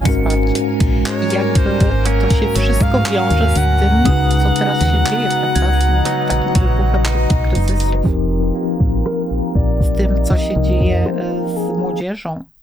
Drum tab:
HH |x-x-x-x-x-x-x-x-x-x-x---x-x-x---|x-x-x-x-x-x-x-x-x-x-x---x-x-xxxx|x-x-x-x-x-x-x-x-x-x-x---x-x-x---|
CP |--------x---------------x-------|--------x---------------x-------|--------------------------------|
SD |--------------------------------|--------------------------------|--------r---------------r-------|
BD |o-----o-----o-o---o---o---------|o-------------------o-----o-----|o-----o-----o-o---o---o---------|